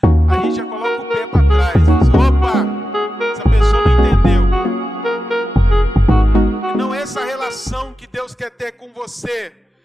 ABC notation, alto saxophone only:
X:1
M:4/4
L:1/16
Q:1/4=114
K:Ebm
V:1 name="Alto saxophone"
z2 G z3 B z B z2 A z2 G z | z2 G z3 A z B z2 A A3 z | z2 G z3 B z B z2 A z2 G z | z2 G z3 A z B z2 A z2 G z |]